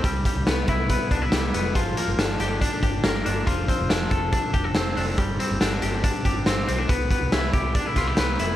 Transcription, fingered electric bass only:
\new Staff \with { instrumentName = "Fingered electric bass" } { \clef bass \time 4/4 \key c \major \tempo 4 = 140 c,8 r16 c,16 c,8 c,8. r16 c,8 c,8 f,,8 | g,,8 r16 g,,16 r8 g,,8. r16 g,,8 g,,8 g,,8 | f,,8 r16 f,,16 f,,8 f,,8. r16 f,,8 f,,8 f,,8 | g,,8 r16 g,,16 g,,8 g,,8. r16 g,,8 g,,8 b,,8 |
c,8 r16 c,16 c,8 c,8. r16 c,8 c,8 f,,8 | }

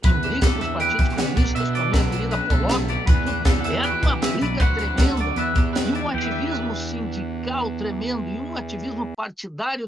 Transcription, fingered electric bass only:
\new Staff \with { instrumentName = "Fingered electric bass" } { \clef bass \time 4/4 \key e \minor \tempo 4 = 157 e,4 e,4. e4 b,,8 | b,4 b,,4. b,,4. | e,4 e,4. e4 b,,8 | d,4 d,4 e,8 e,4. |
e,1~ | e,1 | }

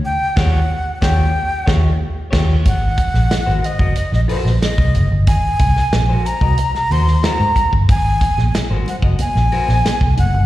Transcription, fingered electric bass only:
\new Staff \with { instrumentName = "Fingered electric bass" } { \clef bass \time 4/4 \key aes \major \tempo 4 = 92 r8 ees,8 r8 ees,8 r8 ees,8 r8 ees,8 | aes,,8. bes,,16 r16 aes,,16 r16 ges,,16 r16 bes,,16 r16 bes,,16 r16 c,16 ges,,16 g,,16 | aes,,16 r16 c,16 r16 bes,,8 r16 c,16 r8 ees,8 r16 aes,16 r16 g,,16 | aes,,8. bes,,16 r16 aes,,16 r16 ges,,16 r16 bes,,16 r16 bes,,16 r16 c,16 ges,,16 g,,16 | }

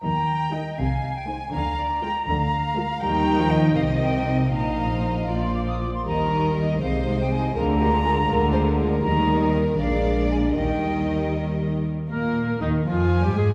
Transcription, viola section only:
\new Staff \with { instrumentName = "Viola section" } { \clef bass \time 6/8 \key ees \major \tempo 4. = 80 << { r4 ees'8 r4 ees'8 | r4 f'8 r4 f'8 | ees'4. ees'4. | ees'4. f'4 r8 |
ees'8 ees'8 ees'8 ees'8 ees'8 ees'8 | f'8 f'8 f'8 f'8 f'8 f'8 | ees'4. d'4. | ees'2~ ees'8 r8 |
bes4 ees8 f8. g16 aes8 | } \\ { r4 g8 r4 aes8 | r4 aes8 r4 aes8 | g8. f8. ees4. | f4. f4 r8 |
g8 g8 g8 aes8 aes8 aes8 | aes8 aes8 aes8 aes8 aes8 aes8 | g4. aes4. | g2~ g8 r8 |
r2. | } >> }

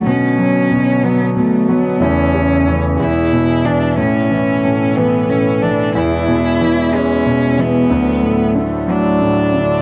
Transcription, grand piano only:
\new Staff \with { instrumentName = "Grand piano" } { \clef bass \time 6/8 \key a \major \tempo 4. = 61 b,8 fis8 b,8 fis8 b,8 fis8 | e,8 cis8 e8 e,8 b,8 e8 | a,8 e8 a,8 e8 a,8 e8 | e,8 b,8 e8 gis8 b,8 e8 |
d,8 a,8 d8 fis8 a,8 d8 | }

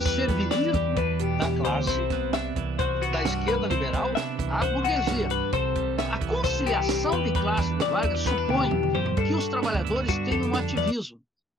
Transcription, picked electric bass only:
\new Staff \with { instrumentName = "Picked electric bass" } { \clef bass \time 4/4 \key g \major \tempo 4 = 132 e,8 e,8 r8 e,8 e,4 e,8 d,8 | c,8 c,4 c,8 c,2 | c,8 c,8 r8 c,8 c,2 | c,8 c,4 c,8 c,4. e,8~ |
e,8 e,8 r8 e,8 e,8 d,8 e,8 fis,8 | g,8 r8. d,8. g,8 f,4 e,8 | }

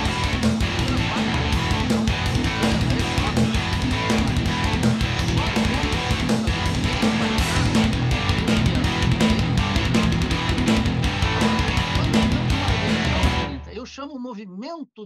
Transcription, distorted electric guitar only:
\new Staff \with { instrumentName = "Distorted electric guitar" } { \clef bass \time 4/4 \key e \minor \tempo 4 = 164 <e, b, e>8 <d a>16 <e, b,>8 r16 <e, b, e>8 <e, b,>16 <e, b,>16 <a, e>16 <g, d g>8 <e, b,>16 <g, d>16 <d a>16 | <e, b, e>8 <d a>16 <e, b,>8 r16 <e, b, e>8 <e, b,>16 <e, b,>16 <a, e a>8 <e, b,>16 <e, b,>16 <e, b,>16 <e, b,>16 | <e, b, e>8 <d a>16 <e, b,>8 r16 <e, b, e>8 <e, b,>16 <e, b,>16 <a, e a>8 <e, b,>16 <e, b,>16 <e, b,>16 <e, b,>16 | <e, b, e>8 <d a>16 <e, b,>8 r16 <e, b, e>8 <e, b,>16 <e, b,>16 <a, e>16 <g, d g>8 <e, b,>16 <g, d>16 <d a>16 |
<e, b, e>8 <d a>16 <e, b,>8 r16 <e, b, e>8 <e, b,>16 <e, b,>16 <a, e>16 <g, d g>8 <e, b,>16 <g, d>16 <d a>16 | <e, b, e>8 <e, b,>16 <e, b,>16 <a, e>16 <e, b,>16 <e, b,>8 <g, d g>8 <a, e>16 <e, b,>16 <ais, f>16 <e, b,>16 <e, b,>16 <e, b,>16 | <e, b, e>8 <e, b,>16 <e, b,>16 <a, e>16 <e, b,>16 <e, b,>8 <g, d g>8 <a, e>16 <e, b,>16 <ais, f>16 <e, b,>16 <e, b,>16 <e, b,>16 | <e, b, e>8 <e, b,>16 <e, b,>16 <a, e>16 <e, b,>16 <e, b,>8 <g, d g>8 <a, e a>8 <e, b, e>8 <g, d>16 <b, fis>16 |
<e, b, e>8 <e, b,>16 <e, b,>16 <a, e>16 <e, b,>16 <e, b,>8 <g, d g>8 <a, e a>8 <e, b, e>8 <g, d>16 <b, fis>16 | <e, b, e>8 r2. r8 | }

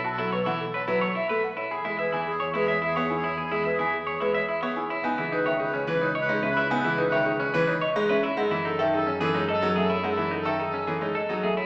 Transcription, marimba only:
\new Staff \with { instrumentName = "Marimba" } { \time 3/4 \key cis \minor \tempo 4 = 108 a''16 a'16 b'16 fis''16 a'16 cis''16 b'16 r16 e''16 a'16 fis''16 cis''16 | b''16 gis'16 b'16 gis''16 gis'16 cis''16 b'16 cis''16 e''16 gis'16 gis''16 cis''16 | b''16 gis'16 b'16 gis''16 gis'16 cis''16 b'16 cis''16 e''16 gis'16 gis''16 cis''16 | gis''16 gis'16 b'16 e''16 gis'16 cis''16 b'16 cis''16 r16 gis'16 e''16 cis''16 |
gis''16 gis'16 b'16 e''16 gis'16 cis''16 b'16 cis''16 dis''16 gis'16 e''16 cis''16 | fis''16 gis'16 a'16 e''16 gis'16 cis''16 a'16 cis''16 dis''16 gis'16 e''16 cis''16 | fis''16 gis'16 a'16 e''16 gis'16 cis''16 a'16 cis''16 dis''16 gis'16 e''16 cis''16 | }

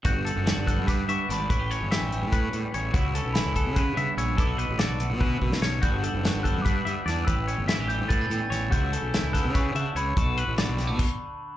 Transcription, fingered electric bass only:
\new Staff \with { instrumentName = "Fingered electric bass" } { \clef bass \time 7/8 \key g \lydian \tempo 4 = 145 g,,8. fis,,8 g,,8 g,8. g,16 r16 gis,,8 | a,,8. g,,8 a,,8 a,8. a,16 r16 a,,8 | cis,8. b,,8 cis,8 cis8. cis16 r16 ais,,8 | b,,8. a,,8 b,,8 b,8. b,16 r16 b,,8 |
g,,8. fis,,8 g,,8 g,8. g,16 r16 e,8 | a,,8. g,,8 a,,8 a,8. a,16 r16 a,,8 | cis,8. b,,8 cis,8 cis8. cis16 r16 cis,8 | b,,8. a,,8 b,,8 b,16 r4. | }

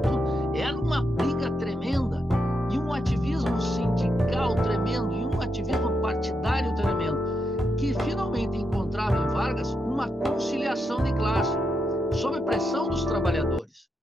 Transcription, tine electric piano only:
\new Staff \with { instrumentName = "Tine electric piano" } { \time 6/8 \key c \mixolydian \tempo 4. = 53 << { <e' c''>16 r2 r8. | r2 <d' bes'>16 <e' c''>16 <f' d''>16 <a' f''>16~ | <a' f''>16 r4. r16 fis''8 a''8 | r2. |
r2 d''8 <e' c''>16 <c' a'>16~ | <c' a'>16 r4. r16 <g' e''>16 <f' d''>16 <e' c''>16 <c' a'>16 | } \\ { <ees bes c' d' g'>4~ <ees bes c' d' g'>16 r16 <f a c' ees' g'>4~ <f a c' ees' g'>16 r16 | <f bes c' d' g'>4~ <f bes c' d' g'>16 r16 <f bes c' d' gis' a'>4~ <f bes c' d' gis' a'>16 r16 | <g b c' e' a'>4~ <g b c' e' a'>16 r16 <fis c' d' ees' a'>4~ <fis c' d' ees' a'>16 r16 | <g a bes d' f' a'>4~ <g a bes d' f' a'>16 r16 <g bes d' f' g'>4~ <g bes d' f' g'>16 r16 |
<g bes d' e' a'>4~ <g bes d' e' a'>16 r16 <g bes d' ees' e' g'>4~ <g bes d' ees' e' g'>16 r16 | <g c' e' f' a'>4~ <g c' e' f' a'>16 r16 <g c' e' f' g'>4~ <g c' e' f' g'>16 r16 | } >> }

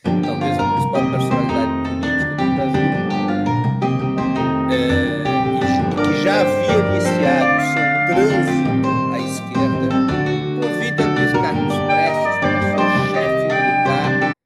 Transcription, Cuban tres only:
\new Staff \with { instrumentName = "Cuban tres" } { \time 4/4 \key g \minor \tempo 4 = 167 r8 g'8 f'8 bes'4 ees''4 c''8 | ees'4 a'8 d'4 g'4 d'8~ | d'8 g'8 f'8 bes'4 ees''4 c''8 | ees'4 a'8 d'4 g'4 d'8 |
r8 d''4 g'4 d''4 a'8 | d'8 f'4 d'4 a'8 d'8 g'8~ | g'8 c''4 g'4 c''4 a'8 | d'8 fis'4 d'4 a'8 d'8 bes'8~ |
bes'8 d''4 bes'4 d''4 c''8 | d'8 g'4 d'4 c''8 d'8 a'8 | }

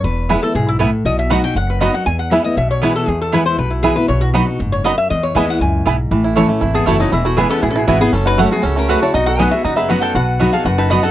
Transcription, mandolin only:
\new Staff \with { instrumentName = "Mandolin" } { \time 4/4 \key e \major \tempo 4 = 237 r4 <b e' b' gis''>8 r4. <b e' b' gis''>8 r8 | r4 <b fis' dis'' b''>8 r4. <b fis' dis'' b''>8 r8 | r4 <b e' b' gis''>8 r4. <b e' b' gis''>8 r8 | r4 <b e' b' gis''>8 r4. <b e' b' gis''>8 r8 |
r4 <b fis' dis'' b''>8 r4. <b fis' dis'' b''>8 r8 | r4 <b e' b' gis''>8 r4. <b e' b' gis''>8 r8 | r4 <a e' cis'' a''>8 r4. <a e' cis'' a''>8 r8 | r4 <b e' b' gis''>8 r4. <b e' b' gis''>8 r8 |
r4 <a fis' cis'' fis''>8 r4. <a fis' cis'' fis''>8 r8 | r4 <b fis' dis'' b''>8 r4. <b fis' dis'' b''>8 r8 | r4 <b fis' dis'' b''>8 r4. <b fis' dis'' b''>8 r8 | }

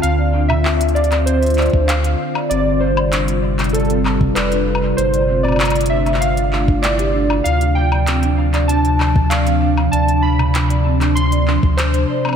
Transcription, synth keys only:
\new Staff \with { instrumentName = "Synth keys" } { \time 4/4 \key d \dorian \tempo 4 = 97 f''8. e''8. d''8 c''4 f''4 | d''8 c''4 r8 a'4 b'4 | c''8. d''8. e''8 f''4 d''4 | f''8 g''4 r8 a''4 f''4 |
a''8 b''4 r8 c'''4 c''4 | }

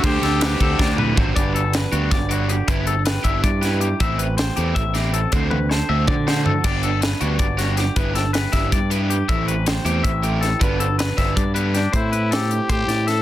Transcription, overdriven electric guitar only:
\new Staff \with { instrumentName = "Overdriven electric guitar" } { \time 7/8 \key g \major \tempo 4 = 159 <d a c' fis'>8 <a c' fis'>8 <d a c' fis'>8 <a c' fis'>8 <d a c' fis'>8 <a c' fis'>8 <d a c' fis'>8 | <g b d' g'>8 r4 <g b d' g'>8 r8 <g b d' g'>8 r8 | <g b e' g'>8 r4 <g b e' g'>8 r8 <g b e' g'>8 r8 | <e a c' e'>8 r4 <e a c' e'>8 r8 <e a c' e'>8 r8 |
<d a c' fis'>8 r4 <d a c' fis'>8 r8 <d a c' fis'>8 r8 | <g b d' g'>8 r4 <g b d' g'>8 r8 <g b d' g'>8 r8 | <g b e' g'>8 r4 <g b e' g'>8 r8 <g b e' g'>8 r8 | <e a c' e'>8 r4 <e a c' e'>8 r8 <e a c' e'>8 r8 |
<d g b d'>8 r4 <d g b d'>8 r8 <d g b d'>8 r8 | r2. r8 | }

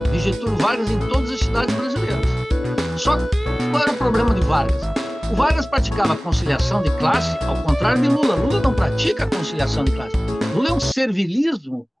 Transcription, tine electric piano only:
\new Staff \with { instrumentName = "Tine electric piano" } { \time 4/4 \key a \major \tempo 4 = 110 <a cis' e' gis' b'>8. r16 <a cis' e' gis' b'>16 r8 <a cis' e' gis' b'>8 r8 <a cis' e' gis' b'>8 r8 <a cis' e' gis' b'>16 | r8 <b d' e' a' cis''>8 r8 <b d' e' a' e''>16 r8 <b d' e' a' cis''>8 r8 <b d' e' a' cis''>16 <b e' gis' a' cis''>8~ | <b e' gis' a' cis''>8. r16 <b e' gis' a' cis''>16 r8 <b e' gis' a' cis''>8 r8 <b e' gis' a' cis''>8 r8 <b e' gis' a' cis''>16 | r8 <b d' e' a' cis''>8 r8 <b d' e' a' cis''>16 r8 <b d' e' a' cis''>8 r8 <b d' e' a' cis''>16 <a cis' e' gis' b'>8~ |
<a cis' e' gis' b'>8. r16 <a cis' e' gis' b'>16 r8 <a cis' e' gis' b'>8 r8 <a cis' e' gis' cis''>8 r8 <a cis' e' gis' b'>16 | }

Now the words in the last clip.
de Getúlio Vargas em todas as cidades brasileiras. Só que qual era o problema de Vargas? O Vargas praticava conciliação de classe, ao contrário de Lula. Lula não pratica conciliação de classe. Lula é um servilismo